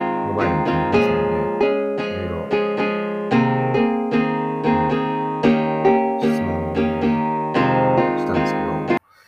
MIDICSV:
0, 0, Header, 1, 2, 480
1, 0, Start_track
1, 0, Key_signature, -4, "minor"
1, 0, Tempo, 530035
1, 1087, Time_signature, 4, 2, 24, 8
1, 8128, End_track
2, 0, Start_track
2, 0, Title_t, "Nylon-string guitar"
2, 0, Program_c, 0, 24
2, 0, Note_on_c, 0, 51, 49
2, 0, Note_on_c, 0, 56, 54
2, 0, Note_on_c, 0, 60, 64
2, 0, Note_on_c, 0, 65, 54
2, 337, Note_off_c, 0, 51, 0
2, 348, Note_on_c, 0, 51, 48
2, 355, Note_off_c, 0, 56, 0
2, 355, Note_off_c, 0, 60, 0
2, 358, Note_on_c, 0, 56, 52
2, 365, Note_on_c, 0, 60, 55
2, 367, Note_off_c, 0, 65, 0
2, 371, Note_on_c, 0, 65, 60
2, 580, Note_off_c, 0, 51, 0
2, 587, Note_off_c, 0, 56, 0
2, 591, Note_on_c, 0, 51, 53
2, 596, Note_off_c, 0, 60, 0
2, 598, Note_on_c, 0, 56, 55
2, 602, Note_off_c, 0, 65, 0
2, 606, Note_on_c, 0, 60, 52
2, 613, Note_on_c, 0, 65, 55
2, 834, Note_off_c, 0, 51, 0
2, 836, Note_off_c, 0, 56, 0
2, 836, Note_on_c, 0, 46, 62
2, 838, Note_on_c, 0, 53, 64
2, 843, Note_off_c, 0, 60, 0
2, 847, Note_on_c, 0, 56, 65
2, 847, Note_on_c, 0, 61, 67
2, 849, Note_off_c, 0, 65, 0
2, 853, Note_on_c, 0, 68, 80
2, 1450, Note_off_c, 0, 68, 0
2, 1454, Note_on_c, 0, 68, 54
2, 1461, Note_off_c, 0, 61, 0
2, 1466, Note_off_c, 0, 46, 0
2, 1467, Note_off_c, 0, 53, 0
2, 1472, Note_off_c, 0, 56, 0
2, 1472, Note_on_c, 0, 61, 46
2, 1476, Note_on_c, 0, 56, 44
2, 1784, Note_off_c, 0, 56, 0
2, 1790, Note_on_c, 0, 53, 47
2, 1791, Note_off_c, 0, 61, 0
2, 1795, Note_on_c, 0, 56, 56
2, 1799, Note_off_c, 0, 68, 0
2, 1802, Note_on_c, 0, 61, 57
2, 1808, Note_on_c, 0, 68, 67
2, 2259, Note_off_c, 0, 53, 0
2, 2270, Note_on_c, 0, 53, 52
2, 2271, Note_off_c, 0, 56, 0
2, 2272, Note_off_c, 0, 61, 0
2, 2274, Note_on_c, 0, 56, 57
2, 2283, Note_on_c, 0, 61, 56
2, 2286, Note_off_c, 0, 68, 0
2, 2289, Note_on_c, 0, 68, 59
2, 2499, Note_off_c, 0, 53, 0
2, 2508, Note_off_c, 0, 56, 0
2, 2509, Note_on_c, 0, 53, 53
2, 2513, Note_off_c, 0, 61, 0
2, 2518, Note_on_c, 0, 56, 57
2, 2522, Note_off_c, 0, 68, 0
2, 2523, Note_on_c, 0, 61, 53
2, 2532, Note_on_c, 0, 68, 63
2, 2995, Note_off_c, 0, 53, 0
2, 2996, Note_on_c, 0, 48, 65
2, 2998, Note_on_c, 0, 51, 66
2, 2999, Note_off_c, 0, 56, 0
2, 3003, Note_on_c, 0, 58, 78
2, 3005, Note_off_c, 0, 61, 0
2, 3006, Note_off_c, 0, 68, 0
2, 3008, Note_on_c, 0, 60, 80
2, 3010, Note_on_c, 0, 68, 80
2, 3377, Note_off_c, 0, 68, 0
2, 3386, Note_off_c, 0, 48, 0
2, 3386, Note_off_c, 0, 60, 0
2, 3387, Note_off_c, 0, 51, 0
2, 3388, Note_on_c, 0, 68, 51
2, 3390, Note_off_c, 0, 58, 0
2, 3397, Note_on_c, 0, 60, 42
2, 3411, Note_on_c, 0, 58, 43
2, 3719, Note_off_c, 0, 58, 0
2, 3724, Note_on_c, 0, 51, 51
2, 3726, Note_off_c, 0, 68, 0
2, 3728, Note_off_c, 0, 60, 0
2, 3730, Note_on_c, 0, 58, 56
2, 3739, Note_on_c, 0, 60, 59
2, 3745, Note_on_c, 0, 68, 58
2, 4194, Note_off_c, 0, 51, 0
2, 4198, Note_on_c, 0, 51, 54
2, 4203, Note_off_c, 0, 58, 0
2, 4206, Note_off_c, 0, 60, 0
2, 4207, Note_on_c, 0, 58, 51
2, 4213, Note_off_c, 0, 68, 0
2, 4217, Note_on_c, 0, 60, 67
2, 4224, Note_on_c, 0, 68, 57
2, 4422, Note_off_c, 0, 51, 0
2, 4433, Note_on_c, 0, 51, 53
2, 4434, Note_off_c, 0, 58, 0
2, 4435, Note_off_c, 0, 60, 0
2, 4442, Note_off_c, 0, 68, 0
2, 4445, Note_on_c, 0, 58, 53
2, 4446, Note_on_c, 0, 60, 52
2, 4453, Note_on_c, 0, 68, 61
2, 4914, Note_off_c, 0, 51, 0
2, 4916, Note_off_c, 0, 58, 0
2, 4918, Note_on_c, 0, 51, 82
2, 4919, Note_on_c, 0, 58, 86
2, 4922, Note_off_c, 0, 60, 0
2, 4925, Note_on_c, 0, 61, 79
2, 4927, Note_off_c, 0, 68, 0
2, 4931, Note_on_c, 0, 67, 81
2, 5283, Note_off_c, 0, 67, 0
2, 5293, Note_off_c, 0, 61, 0
2, 5294, Note_on_c, 0, 67, 54
2, 5303, Note_off_c, 0, 58, 0
2, 5304, Note_on_c, 0, 61, 47
2, 5307, Note_off_c, 0, 51, 0
2, 5314, Note_on_c, 0, 58, 45
2, 5627, Note_on_c, 0, 51, 53
2, 5628, Note_off_c, 0, 58, 0
2, 5632, Note_off_c, 0, 61, 0
2, 5635, Note_off_c, 0, 67, 0
2, 5639, Note_on_c, 0, 58, 60
2, 5643, Note_on_c, 0, 61, 57
2, 5646, Note_on_c, 0, 67, 64
2, 6106, Note_off_c, 0, 51, 0
2, 6109, Note_on_c, 0, 51, 49
2, 6110, Note_off_c, 0, 58, 0
2, 6113, Note_off_c, 0, 61, 0
2, 6121, Note_on_c, 0, 58, 51
2, 6122, Note_off_c, 0, 67, 0
2, 6124, Note_on_c, 0, 61, 59
2, 6132, Note_on_c, 0, 67, 61
2, 6341, Note_off_c, 0, 51, 0
2, 6344, Note_off_c, 0, 58, 0
2, 6352, Note_on_c, 0, 51, 54
2, 6355, Note_off_c, 0, 61, 0
2, 6355, Note_on_c, 0, 58, 60
2, 6359, Note_off_c, 0, 67, 0
2, 6366, Note_on_c, 0, 61, 52
2, 6370, Note_on_c, 0, 67, 52
2, 6828, Note_off_c, 0, 51, 0
2, 6830, Note_on_c, 0, 41, 73
2, 6837, Note_on_c, 0, 48, 68
2, 6838, Note_off_c, 0, 58, 0
2, 6838, Note_on_c, 0, 51, 70
2, 6839, Note_off_c, 0, 61, 0
2, 6842, Note_on_c, 0, 56, 75
2, 6843, Note_on_c, 0, 60, 77
2, 6845, Note_off_c, 0, 67, 0
2, 6849, Note_on_c, 0, 65, 84
2, 7209, Note_off_c, 0, 65, 0
2, 7217, Note_off_c, 0, 60, 0
2, 7220, Note_on_c, 0, 65, 54
2, 7223, Note_off_c, 0, 41, 0
2, 7223, Note_off_c, 0, 56, 0
2, 7226, Note_off_c, 0, 48, 0
2, 7227, Note_off_c, 0, 51, 0
2, 7227, Note_on_c, 0, 60, 44
2, 7234, Note_on_c, 0, 56, 45
2, 7240, Note_on_c, 0, 51, 40
2, 7540, Note_off_c, 0, 51, 0
2, 7551, Note_on_c, 0, 51, 51
2, 7552, Note_off_c, 0, 56, 0
2, 7559, Note_off_c, 0, 60, 0
2, 7561, Note_off_c, 0, 65, 0
2, 7562, Note_on_c, 0, 56, 59
2, 7570, Note_on_c, 0, 60, 55
2, 7574, Note_on_c, 0, 65, 53
2, 8028, Note_off_c, 0, 51, 0
2, 8038, Note_on_c, 0, 51, 56
2, 8043, Note_off_c, 0, 56, 0
2, 8046, Note_off_c, 0, 60, 0
2, 8047, Note_on_c, 0, 56, 59
2, 8057, Note_off_c, 0, 65, 0
2, 8057, Note_on_c, 0, 60, 59
2, 8061, Note_on_c, 0, 65, 62
2, 8128, Note_off_c, 0, 51, 0
2, 8128, Note_off_c, 0, 56, 0
2, 8128, Note_off_c, 0, 60, 0
2, 8128, Note_off_c, 0, 65, 0
2, 8128, End_track
0, 0, End_of_file